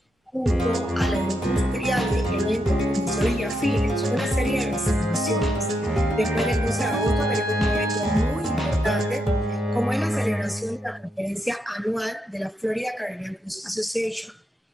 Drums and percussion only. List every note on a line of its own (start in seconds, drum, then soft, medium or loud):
0.46 kick loud
0.46 shaker soft
0.61 shaker soft
0.75 shaker medium
0.88 shaker soft
1.01 kick medium
1.01 snare medium
1.01 shaker soft
1.30 shaker medium
1.43 shaker soft
1.56 kick medium
1.56 shaker soft
1.84 shaker medium
1.97 snare medium
1.97 shaker soft
2.11 kick medium
2.11 shaker soft
2.26 shaker soft
2.39 shaker medium
2.53 shaker soft
2.66 kick loud
2.66 shaker soft
2.81 shaker soft
2.94 shaker medium
3.08 shaker soft
3.21 kick loud
3.21 snare medium
3.21 shaker soft
3.50 shaker medium
3.63 shaker soft
3.76 kick medium
3.76 shaker soft
4.04 shaker medium
4.17 snare medium
4.17 shaker soft
4.31 kick loud
4.31 shaker soft
4.46 shaker soft
4.60 shaker medium
4.74 shaker soft
4.86 kick loud
4.86 shaker soft
5.02 shaker soft
5.15 shaker medium
5.29 shaker soft
5.41 kick medium
5.41 snare medium
5.41 shaker soft
5.70 shaker medium
5.84 shaker soft
5.96 kick loud
5.96 shaker soft
6.25 shaker medium
6.38 snare medium
6.38 shaker soft
6.51 kick loud
6.51 shaker soft
6.66 shaker soft
6.80 shaker medium
6.94 shaker soft
6.96 shaker soft
6.98 shaker soft
7.00 shaker soft
7.03 shaker soft
7.05 kick loud
7.05 shaker soft
7.07 shaker soft
7.21 shaker soft
7.35 shaker medium
7.49 shaker soft
7.61 kick loud
7.61 snare medium
7.61 shaker soft
7.90 shaker medium
7.93 shaker medium
7.97 shaker soft
8.00 shaker soft
8.04 shaker soft
8.07 shaker soft
8.10 shaker soft
8.14 kick loud
8.14 shaker soft
8.18 shaker soft
8.45 shaker medium
8.58 snare medium
8.58 shaker soft
8.72 kick loud
8.72 shaker soft
8.86 shaker soft
9.00 shaker medium
9.14 shaker soft
9.27 kick loud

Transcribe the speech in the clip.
junto a la industria de eventos, convenciones y afines, una serie de reservaciones. Después del 12 de agosto tenemos un evento muy importante, como es la celebración de la conferencia anual de la Florida Caribbean Cruise Association.